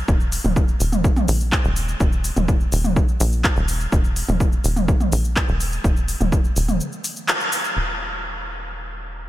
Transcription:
0.08 0.39 D#1 loud
0.08 kick loud
0.08 shaker soft
0.20 shaker soft
0.32 open hi-hat loud
0.32 shaker medium
0.44 0.75 D#1 medium
0.44 mid tom medium
0.44 shaker soft
0.56 kick loud
0.56 shaker soft
0.68 shaker soft
0.80 1.11 D#1 medium
0.80 open hi-hat medium
0.80 shaker medium
0.92 mid tom medium
0.92 shaker soft
1.04 kick loud
1.04 shaker soft
1.16 mid tom medium
1.16 shaker soft
1.28 1.59 A#1 loud
1.28 open hi-hat loud
1.28 shaker medium
1.40 shaker soft
1.52 kick loud
1.52 clap loud
1.52 shaker soft
1.64 1.95 D#1 loud
1.64 shaker soft
1.76 open hi-hat medium
1.76 shaker medium
1.88 shaker soft
2.00 2.31 D#1 loud
2.00 kick loud
2.00 shaker soft
2.12 shaker soft
2.24 open hi-hat loud
2.24 shaker medium
2.36 2.67 D#1 medium
2.36 mid tom medium
2.36 shaker soft
2.48 kick loud
2.48 shaker soft
2.60 shaker soft
2.72 3.03 D#1 medium
2.72 open hi-hat medium
2.72 shaker medium
2.84 mid tom medium
2.84 shaker soft
2.96 kick loud
2.96 shaker soft
3.08 shaker soft
3.20 3.51 A#1 loud
3.20 open hi-hat loud
3.20 shaker medium
3.32 shaker soft
3.44 kick loud
3.44 clap loud
3.44 shaker soft
3.56 3.87 D#1 loud
3.56 shaker soft
3.68 open hi-hat medium
3.68 shaker medium
3.80 shaker soft
3.92 4.23 D#1 loud
3.92 kick loud
3.92 shaker soft
4.04 shaker soft
4.16 open hi-hat loud
4.16 shaker medium
4.28 4.59 D#1 medium
4.28 mid tom medium
4.28 shaker soft
4.40 kick loud
4.40 shaker soft
4.52 shaker soft
4.64 4.95 D#1 medium
4.64 open hi-hat medium
4.64 shaker medium
4.76 mid tom medium
4.76 shaker soft
4.88 kick loud
4.88 shaker soft
5.00 mid tom medium
5.00 shaker soft
5.12 5.43 A#1 loud
5.12 open hi-hat loud
5.12 shaker medium
5.24 shaker soft
5.36 kick loud
5.36 clap loud
5.36 shaker soft
5.48 5.79 D#1 loud
5.48 shaker soft
5.60 open hi-hat medium
5.60 shaker medium
5.72 shaker soft
5.84 6.15 D#1 loud
5.84 kick loud
5.84 shaker soft
5.97 shaker soft
6.08 open hi-hat loud
6.08 shaker medium
6.20 6.51 D#1 medium
6.20 mid tom medium
6.20 shaker soft
6.32 kick loud
6.32 shaker soft
6.44 shaker soft
6.56 6.80 D#1 medium
6.56 open hi-hat medium
6.56 shaker medium
6.68 mid tom medium
6.68 shaker soft
6.80 shaker soft
6.92 shaker soft
7.04 open hi-hat loud
7.04 shaker medium
7.16 shaker soft
7.28 clap loud
7.28 shaker soft
7.40 shaker soft
7.52 open hi-hat medium
7.52 shaker medium
7.64 shaker soft
7.76 9.28 D#1 medium

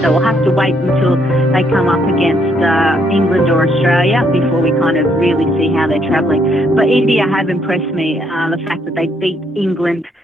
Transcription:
0.00 3.34 D4 medium
0.05 0.45 C3 medium
0.05 1.70 D#3 medium
0.05 1.70 C4 medium
0.05 5.01 G4 medium
0.05 0.34 C5 loud
0.26 1.30 D#3 medium
0.36 0.85 C5 medium
0.47 0.86 C3 medium
0.88 1.29 C3 medium
0.88 1.27 D5 medium
1.09 1.71 C4 medium
1.30 1.72 C3 medium
1.30 1.69 C5 medium
1.51 1.72 D4 medium
1.72 2.12 G2 medium
1.72 3.37 F3 medium
1.72 3.37 A#3 medium
1.72 2.01 A#4 loud
1.92 2.97 F3 medium
2.03 2.72 G4 medium
2.13 2.54 G2 medium
2.55 2.94 G2 medium
2.76 3.38 A#3 medium
2.76 2.93 F4 medium
2.96 3.38 G2 medium
2.96 3.36 G4 medium
3.18 3.38 D4 medium
3.38 3.79 C3 medium
3.38 5.03 D#3 medium
3.38 5.03 C4 medium
3.38 5.03 D4 medium
3.38 3.68 C5 loud
3.59 4.63 D#3 medium
3.70 4.19 C5 medium
3.80 4.21 C3 medium
4.21 4.62 C3 medium
4.21 4.61 D5 medium
4.43 5.05 C4 medium
4.63 5.05 C3 medium
4.63 5.02 C5 medium
4.84 5.05 D4 medium
5.05 5.45 G2 medium
5.05 6.70 D3 medium
5.05 6.70 G3 medium
5.05 6.70 C4 medium
5.05 6.70 G4 medium
5.05 5.34 A#4 loud
5.26 6.30 D3 medium
5.36 6.05 G4 medium
5.47 5.87 G2 medium
5.88 6.28 G2 medium
6.09 6.71 C4 medium
6.09 6.26 F4 medium
6.30 6.71 G2 medium
6.30 6.69 G4 medium
6.51 6.72 D4 medium
6.66 9.97 D#3 medium
6.66 9.99 G3 medium
6.72 9.99 D#3 medium
6.72 9.99 C4 medium
6.72 9.99 D4 medium
6.72 9.99 G4 medium
6.72 7.93 G4 medium
6.78 9.99 D4 medium

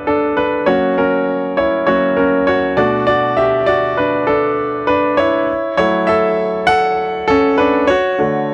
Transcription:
0.00 0.69 G2 soft
0.00 0.68 D3 soft
0.00 0.69 B3 soft
0.00 0.08 D4 medium
0.00 0.07 A4 medium
0.00 0.37 B4 medium
0.07 0.35 D4 medium
0.07 0.38 A4 medium
0.37 0.65 D4 medium
0.37 0.68 B4 medium
0.66 1.85 F#3 soft
0.66 1.86 A#3 soft
0.66 0.97 C#4 medium
0.66 0.95 F#4 medium
0.66 0.95 C#5 medium
0.98 1.54 C#4 medium
0.98 1.59 A#4 medium
1.57 1.86 E4 medium
1.57 1.85 C#5 medium
1.87 2.14 F#3 soft
1.87 2.14 A#3 soft
1.87 2.14 C#4 soft
1.87 2.16 F#4 medium
1.87 2.18 C#5 medium
2.17 2.46 C#4 medium
2.17 2.48 A#4 medium
2.47 2.76 F#4 medium
2.47 2.78 C#5 medium
2.77 5.14 B2 medium
2.77 5.14 A3 soft
2.77 3.98 D4 medium
2.77 3.06 F#4 medium
2.77 3.05 D5 medium
3.07 3.36 F#4 medium
3.07 3.35 D5 medium
3.37 3.66 G4 medium
3.37 3.68 E5 medium
3.66 3.96 F#4 medium
3.66 3.95 D5 medium
3.97 4.26 D4 medium
3.97 4.28 B4 medium
4.27 4.84 D4 medium
4.27 4.89 A4 medium
4.87 5.16 D4 medium
4.87 5.15 B4 medium
5.17 5.75 E4 medium
5.17 5.76 C#5 medium
5.77 7.84 F#3 soft
5.77 7.85 A3 soft
5.77 6.07 E4 medium
5.77 6.09 C#5 medium
6.07 6.64 A4 medium
6.07 6.69 E5 loud
6.67 7.24 A4 medium
6.67 7.29 F#5 loud
7.28 7.57 C#4 medium
7.28 7.59 A4 medium
7.58 7.87 D4 medium
7.58 7.89 B4 medium
7.87 8.18 F#4 medium
7.87 8.54 C#5 loud
8.18 8.54 D3 medium
8.18 8.54 A3 medium
8.18 8.54 F#4 medium

